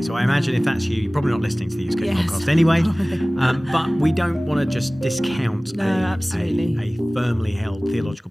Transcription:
0.06 A#2
0.39 D4 F4
0.56 G3 A#3 D4 F4
0.72 F2
1.05 D4 G4
1.22 G3 A#3 D4 F4
1.38 A#2
1.71 D4 F4
1.88 G3 A#3 D4 F4
2.04 F2
2.37 D4 F4
2.54 G3 A#3 D4 F4
2.70 F2
3.03 C4 F4
3.20 G3 A3 C4 F4
3.36 C3
3.69 C4 F4 G5
3.86 G3 A3 C4 F4
4.02 F2 F5
4.35 C4 F4 D#5
4.52 G3 A3 C4 D#4
4.68 C3 D5
5.01 C4 F4 C5
5.18 G3 A3 C4 F4
5.34 A#2
5.67 D4 G4
5.84 A#3 D4 A#4
6.00 F2
6.33 D4 G4
6.50 A#3 D4 F4
6.66 A#2
6.98 A#3 D4 G4
7.31 F2
7.64 D4 G4
7.82 A#3 D4 G4
7.98 D#3

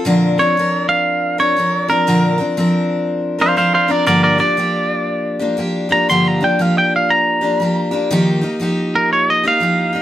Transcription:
0.05 A#2 D3 F3 C4 D4 A#4
0.38 F3 C4 D4 A#4 C#5
0.57 F3 C4 D4 A#4
0.89 F5
1.38 F3 C4 D4 A#4 C#5
1.57 F3 C4 D4 A#4
1.88 F3 C4 D4 A#4
2.07 A#2 D3 F3 C4 D4 A#4
2.38 F3 C4 D4 A#4
2.57 F3 C4 D4 A#4
3.39 F3 C4 D4 A#4 C5 F5
3.57 F3 C4 D4 A#4 C5 F5
3.74 C5 F5
3.88 F3 C4 D4 A#4 D5
4.06 G2 D3 F3 A#3 D4 G4 A#4 D5
4.23 A#4 D5
4.38 F3 A#3 D4 G4 D5
4.57 F3 A#3 D4 G4
5.39 F3 A#3 D4 G4
5.57 F3 A#3 D4 G4
5.89 F3 A#3 D4 G4 A#5
6.09 G2 D3 F3 A#3 D4 G4 C6
6.28 A#5
6.40 F3 A#3 D4 G4 G5
6.59 F3 A#3 D4 G4 F5
6.78 G5
6.96 F5
7.10 A#5
7.41 F3 A#3 D4 G4
7.60 F3 A#3 D4 G4
7.91 F3 A#3 D4 G4
8.11 D#3 F3 A#3 D#4 G4
8.41 A#3 D#4 G4
8.60 F3 A#3 D#4 G4
8.95 A#4
9.13 C#5
9.30 D#5
9.43 A#3 D#4 G4
9.48 F5
9.60 F3 A#3 D#4 G4
9.93 A#3 D#4 G4

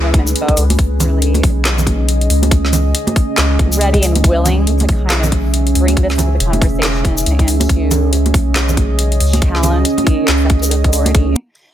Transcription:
Already playing: C#2 C#4 G#4 B4
0.14 kick, closed hi-hat, high conga
0.27 shaker
0.36 closed hi-hat
0.48 kick, closed hi-hat
0.57 C#2, open hi-hat, shaker
0.70 closed hi-hat, high conga
0.79 C#2 D#5, kick, closed hi-hat
1.00 closed hi-hat, low conga, shaker
1.22 closed hi-hat
1.34 closed hi-hat, high conga
1.43 B1, kick, open hi-hat
1.65 snare, clap, closed hi-hat
1.78 low conga, shaker
1.87 kick, closed hi-hat, high conga
2.09 closed hi-hat
2.21 closed hi-hat
2.30 C#2, open hi-hat
2.43 closed hi-hat, high conga
2.51 kick, closed hi-hat
2.65 snare
2.73 closed hi-hat, low conga, shaker
2.95 closed hi-hat
3.07 closed hi-hat, high conga
3.16 kick, open hi-hat
3.38 C#2, snare, clap, closed hi-hat
3.59 kick, closed hi-hat, high conga
3.72 shaker
3.81 closed hi-hat
3.94 kick, closed hi-hat
4.03 open hi-hat, shaker
4.15 closed hi-hat, high conga
4.24 C#2 E5, kick, closed hi-hat
4.46 closed hi-hat, low conga, shaker
4.67 closed hi-hat
4.80 closed hi-hat, high conga
4.89 B1, kick, open hi-hat
5.10 snare, clap, closed hi-hat
5.23 low conga, shaker
5.32 kick, closed hi-hat, high conga
5.54 closed hi-hat
5.67 closed hi-hat
5.75 C#2, open hi-hat
5.88 closed hi-hat, high conga
5.97 kick, closed hi-hat
6.10 snare
6.18 closed hi-hat, low conga, shaker
6.40 E1, closed hi-hat
6.53 closed hi-hat, high conga
6.62 kick, open hi-hat
6.83 snare, clap, closed hi-hat
7.05 kick, closed hi-hat, high conga
7.18 shaker
7.26 C#2, closed hi-hat
7.39 kick, closed hi-hat
7.48 open hi-hat, shaker
7.60 closed hi-hat, high conga
7.69 C#2 D#5, kick, closed hi-hat
7.91 closed hi-hat, low conga, shaker
8.13 closed hi-hat
8.26 closed hi-hat, high conga
8.34 B1, kick, open hi-hat
8.56 snare, clap, closed hi-hat
8.69 low conga, shaker
8.77 kick, closed hi-hat, high conga
8.99 closed hi-hat
9.12 closed hi-hat
9.20 C#2, open hi-hat
9.33 closed hi-hat, high conga
9.42 kick, closed hi-hat
9.55 snare
9.63 closed hi-hat, low conga, shaker
9.85 closed hi-hat
9.98 closed hi-hat, high conga
10.07 kick, open hi-hat
10.28 C#2, snare, clap, closed hi-hat
10.50 kick, closed hi-hat, high conga
10.63 shaker
10.71 closed hi-hat
10.84 kick, closed hi-hat
10.93 open hi-hat, shaker
11.06 closed hi-hat, high conga
11.15 C#2, kick, closed hi-hat

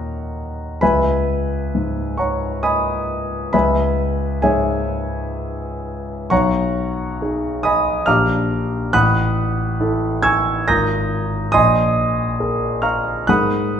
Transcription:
Already playing: D#2 A#2 A#4 C#5 D#5 F#5 A#5 C#6
0.81 C#2 B4 E5 G#5 B5
1.75 G#2
2.17 C#5 F#5 A#5 C#6
2.63 D#5 G#5 B5 D#6
3.53 C#2 B4 E5 G#5 B5
4.42 G#2 G#4 C#5 E5 G#5
6.30 B1 C#5 F#5 A#5 C#6
7.21 D#4 G#4
7.63 D#5 G#5 B5 D#6
8.06 A#1 D4 G4 F5 A#5 D6 F6
8.93 A1 F#5 B5 D#6 F#6
9.80 E4 A4
10.23 G#5 C#6 E6 G#6
10.68 G#1 F4 A#4 A#5 D#6 G6 A#6
11.52 A#1 D#5 G#5 C6 D#6
12.40 G#4 A#4
12.82 F5 A#5 C#6 F6
13.27 G#2 G#4 A#4 F#5 B5 D#6 F#6

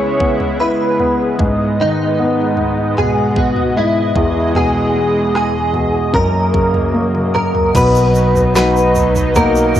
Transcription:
Already playing: C#3 G#3 B3 E4 C#5
0.20 B3, kick
0.40 floor tom
0.60 E4 B4
1.00 B3, floor tom
1.38 G#2 D#5, kick, floor tom
1.80 D#3 D#4
2.20 B3
2.57 floor tom
2.97 B2 G#4, floor tom
3.36 B3 F#4, kick
3.56 floor tom
3.76 G#2 E4
4.15 E2 E3 G#3, kick, floor tom
4.55 B2 G#4, floor tom
4.94 G#3
5.35 G#4, cross-stick
5.73 B2, floor tom
6.13 F#2 F#3 A#3 A#4, kick, floor tom
6.54 C#3, kick
6.74 floor tom
6.93 A#3, high tom
7.15 mid tom
7.35 A#4, mid tom
7.55 floor tom
7.75 B1 B2 F#3 D#4 B4, kick, floor tom, crash, shaker
7.95 shaker
8.15 shaker
8.35 floor tom, shaker
8.55 F#3 B3 D#4 B4, snare, shaker
8.76 shaker
8.95 floor tom, shaker
9.16 floor tom, shaker
9.35 A#3 B3 D#4 A#4, kick, floor tom, shaker
9.55 shaker
9.75 F#2, shaker

